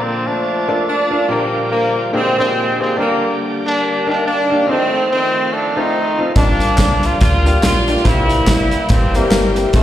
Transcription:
Already playing: grand piano A#2 A#3 D4 F4 A4 D5, horn section D3 F3, tonewheel organ F3 D4 A4
0.02 horn section C4
0.27 horn section F3 A3 D4
0.68 grand piano A#3 D4 F4 A4 D5
0.87 horn section F3 A3 D4
1.11 grand piano A#3 D4 F4 A4 F5
1.28 tonewheel organ A#2 F3 G3 A#3 D4 G4, grand piano A#2 A#3 D4 F4 G4 D5, horn section D3 F3 A#3
1.71 horn section D3 F3 A#3
2.13 grand piano A#2 A#3 D4 G4 G#4 C5, tonewheel organ D3 G#3 A#3 C4 G4, horn section F3 G#3 C4
2.38 horn section F3 G#3 C4, grand piano A#3 D4 G4 G#4 C5
2.80 grand piano A#3 D4 G4 G#4 C5, horn section C4
2.96 grand piano D3 A#3 D4 G4 D5, tonewheel organ D3 G3 A#3 D4 F4, horn section D3 G3 A#3
3.02 tonewheel organ G4
3.66 horn section G3 A#3 D4
4.07 grand piano A#3 D4 D#4 G4 F5, horn section D4
4.26 horn section G3 A#3 D4
4.50 grand piano A#3 D4 D#4 G4 F5
4.65 tonewheel organ D#3 F3 A3 C4 F4, horn section D#3 A3 C4, grand piano C4 D#4 F4 G4 D#5
4.72 grand piano A4
5.10 horn section D#3 A3 C4
5.52 horn section A3 D4
5.76 horn section A3 C4 D#4, grand piano C4 D#4 F4 A4 C5
6.18 grand piano C4 D#4 F4 A4 D#5
6.36 fm bass G1, grand piano G2 A#3 D4 F4 G4 D5, tonewheel organ F3 G3 A#3 D4 G4, horn section F3 A#3 D4, kick, closed hi-hat, tambourine
6.60 fm bass A#1, closed hi-hat, tambourine
6.78 fm bass C2, kick, snare, clap, closed hi-hat, tambourine
7.03 horn section F4, closed hi-hat, tambourine
7.21 fm bass D2, horn section A#3 D4 F4, kick, closed hi-hat, tambourine
7.46 grand piano A#3 D4 F4 G4 F5, closed hi-hat, tambourine
7.63 fm bass A#1, horn section A#3 D4 F4, snare, clap, closed hi-hat, tambourine
7.88 grand piano A#3 D4 F4 G4 D5, closed hi-hat, tambourine
7.97 snare
8.04 fm bass C2, grand piano C3 A#3 C4 E4 G4 C5, tonewheel organ E3 G3 A#3 C4 G4, horn section G3 A#3 E4, kick, closed hi-hat, tambourine
8.29 fm bass A1, closed hi-hat, tambourine
8.47 fm bass G1, horn section G3 A#3 E4, kick, snare, clap, closed hi-hat, tambourine
8.71 closed hi-hat, tambourine
8.89 fm bass G1, horn section E3 G3 C4, kick, closed hi-hat, tambourine
9.14 horn section E3 G3 A#3, grand piano A#3 C4 E4 G4 C5, closed hi-hat, tambourine
9.31 fm bass G1, snare, clap, closed hi-hat, tambourine
9.56 grand piano A#3 C4 E4 G4 A#4, closed hi-hat, tambourine
9.73 fm bass F1, horn section C3 D#3 A3, tonewheel organ D#3 F3 A3 C4 F4, grand piano A3 C4 D#4 F4 C5, kick, closed hi-hat, tambourine

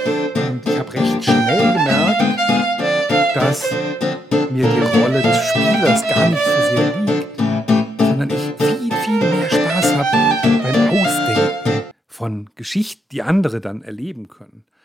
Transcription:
Already playing: violin C5
0.05 steel-string acoustic guitar D3 F3 C4 D4 A4
0.35 steel-string acoustic guitar D3 F3 C4 D4 A4
0.66 steel-string acoustic guitar D3 F3 C4 D4 A4
0.96 steel-string acoustic guitar G2 D3 F3 A#3 D4 G4
1.27 steel-string acoustic guitar G2 D3 F3 A#3 D4 G4, violin G5
1.48 violin F5
1.59 steel-string acoustic guitar G2 D3 F3 A#3 D4 G4
1.77 violin A5
1.89 steel-string acoustic guitar G#2 D3 G#3 B3 F4 G#4, violin E5
2.08 violin F5
2.19 steel-string acoustic guitar G#2 D3 G#3 B3 F4 G#4, violin G5
2.38 violin F5
2.48 steel-string acoustic guitar G#2 D3 G#3 B3 F4 G#4
2.78 steel-string acoustic guitar D3 F3 C4 D4 A4, violin D5
3.09 steel-string acoustic guitar D3 F3 C4 D4 A4, violin F5
3.30 violin E5
3.40 steel-string acoustic guitar D3 F3 C4 D4 A4, violin D5
3.61 violin C5
3.71 steel-string acoustic guitar D3 F3 C4 D4 A4
4.01 steel-string acoustic guitar D3 F3 C4 D4 A4
4.31 steel-string acoustic guitar D3 F3 C4 D4 A4
4.62 steel-string acoustic guitar A#2 D3 F3 A#3 D4 A4, violin A#4
4.82 violin D5
4.93 steel-string acoustic guitar A#2 D3 F3 A#3 D4 A4
5.12 violin E5
5.23 steel-string acoustic guitar A#2 D3 F3 A#3 D4 A4, violin F5
5.42 violin E5
5.55 steel-string acoustic guitar A2 C#3 E3 A3 C#4 G4
5.74 violin G5
5.84 steel-string acoustic guitar A2 C#3 E3 A3 C#4 G4, violin F5
6.04 violin E5
6.15 steel-string acoustic guitar A2 C#3 E3 A3 C#4 G4
6.35 violin D5
6.46 steel-string acoustic guitar D3 F3 C4 D4 A4
6.76 steel-string acoustic guitar D3 F3 C4 D4 A4
7.07 steel-string acoustic guitar D3 F3 C4 D4 A4
7.38 steel-string acoustic guitar A2 C#3 E3 A3 C#4 G4
7.68 steel-string acoustic guitar A2 C#3 E3 A3 C#4 G4
7.99 steel-string acoustic guitar A2 C#3 E3 A3 C#4 G4
8.30 steel-string acoustic guitar D3 F3 C4 D4 A4
8.60 steel-string acoustic guitar D3 F3 C4 D4 A4
8.91 steel-string acoustic guitar D3 F3 C4 D4 A4, violin A4
9.09 violin A#4
9.21 steel-string acoustic guitar D3 F3 C4 D4 A4, violin C5
9.32 violin A#4
9.42 violin C5
9.51 steel-string acoustic guitar D3 F3 C4 D4 A4, violin D5
9.70 violin E5
9.82 steel-string acoustic guitar D3 F3 C4 D4 A4, violin F5
10.01 violin G5
10.12 steel-string acoustic guitar G2 D3 F3 A#3 D4 G4, violin A5
10.31 violin G5
10.43 steel-string acoustic guitar G2 D3 F3 A#3 D4 G4, violin E5
10.62 violin D#5
10.73 steel-string acoustic guitar G2 D3 F3 A#3 D4 G4, violin D5
10.92 violin E5
11.04 steel-string acoustic guitar D3 F3 C4 D4 A4, violin F5
11.35 steel-string acoustic guitar D3 F3 C4 D4 A4
11.65 steel-string acoustic guitar D3 F3 C4 D4 A4

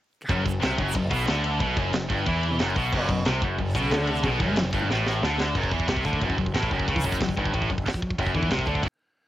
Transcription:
0.29 picked electric bass F#1, distorted electric guitar F#2, kick, ride
0.45 picked electric bass F#1, distorted electric guitar F#2, kick, ride
0.60 picked electric bass C2, distorted electric guitar C3, snare, ride
0.78 picked electric bass F#1, distorted electric guitar F#2, kick, ride
0.95 picked electric bass F#1, distorted electric guitar F#2, kick, ride
1.10 picked electric bass B1, distorted electric guitar B2, kick, ride
1.27 picked electric bass D2, distorted electric guitar D3, snare, ride
1.44 ride
1.60 picked electric bass B1, distorted electric guitar B2, kick, ride
1.77 picked electric bass F#1, distorted electric guitar F#2, kick, ride
1.93 picked electric bass F#1, distorted electric guitar F#2, snare, ride
2.10 picked electric bass G1, distorted electric guitar G2, kick, ride
2.26 picked electric bass E2, distorted electric guitar E3, kick, ride
2.43 ride
2.59 picked electric bass F#1, distorted electric guitar F#2, snare, ride
2.76 picked electric bass B1, distorted electric guitar B2, kick, ride
2.92 picked electric bass F#1, distorted electric guitar F#2, kick, crash
3.09 picked electric bass F#1, distorted electric guitar F#2, kick, ride
3.25 picked electric bass C2, distorted electric guitar C3, snare, ride
3.42 picked electric bass F#1, distorted electric guitar F#2, kick, ride
3.59 picked electric bass F#1, distorted electric guitar F#2, kick, ride
3.75 picked electric bass B1, distorted electric guitar B2, kick, ride
3.91 picked electric bass D2, distorted electric guitar D3, snare, ride
4.07 ride
4.23 picked electric bass B1, distorted electric guitar B2, kick, ride
4.40 picked electric bass F#1, distorted electric guitar F#2, kick, ride
4.56 picked electric bass F#1, distorted electric guitar F#2, snare, ride
4.73 picked electric bass G1, distorted electric guitar G2, kick, ride
4.88 picked electric bass A1, distorted electric guitar A2, snare
5.07 snare
5.22 picked electric bass D2, distorted electric guitar D3, snare
5.40 snare
5.55 picked electric bass F#1, distorted electric guitar F#2, kick, crash
5.63 kick
5.71 picked electric bass E2, distorted electric guitar E3, kick
5.80 kick
5.88 picked electric bass C2, distorted electric guitar C3, kick, snare, ride bell
5.97 kick
6.05 picked electric bass D2, distorted electric guitar D3, kick
6.13 kick
6.21 picked electric bass F#1, distorted electric guitar F#2, kick, ride bell
6.30 kick
6.37 picked electric bass F#1, distorted electric guitar F#2, kick
6.46 kick
6.54 picked electric bass A1, distorted electric guitar A2, kick, snare, ride bell
6.63 kick
6.70 picked electric bass F#1, distorted electric guitar F#2, kick
6.79 kick
6.87 picked electric bass C#2, distorted electric guitar C#3, kick, ride bell
6.96 kick
7.03 picked electric bass F#1, distorted electric guitar F#2, kick
7.12 kick
7.20 picked electric bass F#1, distorted electric guitar F#2, kick, snare, ride bell
7.28 kick
7.36 picked electric bass G1, distorted electric guitar G2, kick
7.45 kick
7.53 picked electric bass A1, distorted electric guitar A2, kick, ride bell
7.62 kick
7.70 picked electric bass F#1, distorted electric guitar F#2, kick
7.78 kick
7.86 muted distorted electric guitar stroke, kick, snare, ride bell
7.94 kick
8.02 kick
8.10 kick
8.18 picked electric bass F#1, distorted electric guitar F#2, kick, ride bell
8.26 kick
8.35 picked electric bass E2, distorted electric guitar E3, kick
8.43 kick
8.50 picked electric bass C2, distorted electric guitar C3, kick, snare, ride bell
8.59 kick
8.67 picked electric bass D2, distorted electric guitar D3, kick
8.75 kick
8.83 picked electric bass F#1, distorted electric guitar F#2, kick, ride bell

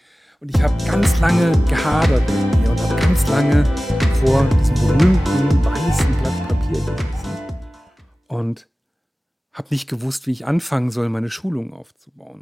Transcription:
0.54 fingered electric bass A1, clean electric guitar G3 C4 E4 B4, tine electric piano C4 E4 G4 B4, violin section C4 B4 G5, kick, closed hi-hat
0.68 closed hi-hat
0.80 open hi-hat
0.92 tine electric piano C4 E4 G4 B4, clean electric guitar C4 E4 B4, closed hi-hat
1.04 fingered electric bass E2, clean electric guitar G3 E4 B4, kick, clap, closed hi-hat
1.17 fingered electric bass G1, closed hi-hat
1.28 fingered electric bass A2, clean electric guitar G3 C4 E4 B4, tine electric piano C4 E4 G4 A4, open hi-hat
1.41 clean electric guitar C4 E4 B4, closed hi-hat
1.54 fingered electric bass G2, kick, closed hi-hat
1.66 tine electric piano C4 E4 G4 B4, clean electric guitar C4 E4 B4, closed hi-hat
1.78 clean electric guitar G3 C4 E4 B4, cross-stick, open hi-hat
1.91 fingered electric bass A1, clean electric guitar C4 B4, flute G5
2.03 clean electric guitar G3 C4 E4 B4, tine electric piano C4 E4 G4 B4, kick, clap, closed hi-hat
2.16 closed hi-hat
2.27 fingered electric bass G2, clean electric guitar G3 C4 E4 B4, cross-stick, open hi-hat
2.41 closed hi-hat
2.52 fingered electric bass A1, clean electric guitar G3 C4 E4 B4, tine electric piano C4 E4 G4 B4, kick, closed hi-hat
2.66 closed hi-hat
2.78 open hi-hat
2.90 tine electric piano C4 E4 G4 B4, clean electric guitar C4 E4 B4, cross-stick, closed hi-hat
3.02 fingered electric bass E2, clean electric guitar G3 C4 E4 B4, kick, clap, closed hi-hat
3.15 fingered electric bass G1, closed hi-hat
3.26 fingered electric bass A2, clean electric guitar G3 C4 E4 B4, tine electric piano C4 E4 G4 A4, flute E5, open hi-hat
3.39 clean electric guitar C4 E4 B4, closed hi-hat
3.52 fingered electric bass G2, kick, closed hi-hat
3.64 tine electric piano C4 E4 G4 B4, clean electric guitar C4 E4 B4, closed hi-hat
3.76 clean electric guitar G3 C4 E4 B4, open hi-hat
3.90 fingered electric bass A1, closed hi-hat
4.01 clean electric guitar G3 C4 E4 B4, tine electric piano C4 E4 G4 B4, kick, clap, closed hi-hat
4.15 closed hi-hat
4.26 fingered electric bass G1, clean electric guitar A3 D4 F4 B4, violin section F4 A5, open hi-hat
4.40 cross-stick, closed hi-hat
4.51 fingered electric bass G1, clean electric guitar A3 D4 F4 B4, tine electric piano D4 F4 A4 B4, kick, closed hi-hat
4.64 closed hi-hat
4.76 open hi-hat
4.88 tine electric piano D4 F4 A4 B4, clean electric guitar D4 F4 B4, closed hi-hat
5.00 fingered electric bass D2, clean electric guitar A3 D4 F4 B4, kick, clap, closed hi-hat
5.14 fingered electric bass F1, closed hi-hat
5.25 fingered electric bass G2, clean electric guitar A3 D4 F4 B4, tine electric piano D4 F4 A4 B4, open hi-hat
5.38 clean electric guitar D4 F4 B4, closed hi-hat
5.50 fingered electric bass F2, kick, closed hi-hat
5.63 tine electric piano D4 F4 A4 B4, clean electric guitar D4 F4 B4, closed hi-hat
5.75 clean electric guitar A3 D4 F4 B4, cross-stick, open hi-hat
5.88 fingered electric bass G1, flute G5
6.00 clean electric guitar A3 D4 F4 B4, tine electric piano D4 F4 A4 B4, kick, clap, closed hi-hat
6.13 closed hi-hat
6.24 fingered electric bass F2, clean electric guitar A3 D4 F4 B4, cross-stick, open hi-hat
6.38 closed hi-hat
6.49 fingered electric bass G1, clean electric guitar A3 D4 F4 B4, tine electric piano D4 F4 A4 B4, kick, closed hi-hat
6.63 closed hi-hat
6.74 open hi-hat
6.87 tine electric piano D4 F4 A4 B4, clean electric guitar D4 F4 B4, cross-stick, closed hi-hat
6.99 fingered electric bass D2, clean electric guitar A3 D4 F4 B4, kick, clap, closed hi-hat
7.12 fingered electric bass F1, flute G5, closed hi-hat
7.23 fingered electric bass G2, clean electric guitar A3 D4 F4 B4, tine electric piano D4 F4 A4 B4, flute E5, open hi-hat
7.37 clean electric guitar D4 F4 B4, closed hi-hat
7.49 fingered electric bass F2, kick, closed hi-hat
7.61 tine electric piano D4 F4 A4 B4, clean electric guitar D4 F4 B4, closed hi-hat
7.73 clean electric guitar A3 D4 F4 B4, tine electric piano D4 F4 A4 B4, open hi-hat
7.86 clean electric guitar D4 F4 B4, muted fingered electric bass stroke, closed hi-hat
7.98 fingered electric bass G2, clean electric guitar A3 D4, kick, clap, closed hi-hat
8.11 tine electric piano D4 F4 A4 B4, closed hi-hat
8.23 clean electric guitar A3 D4 F4 B4, open hi-hat
8.36 cross-stick, closed hi-hat

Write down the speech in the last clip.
Und ich habe ganz lange gehadert mit mir und habe ganz lange vor diesem berühmten weißen Blatt Papier gesessen und habe nicht gewusst, wie ich anfangen soll, meine Schulung aufzubauen.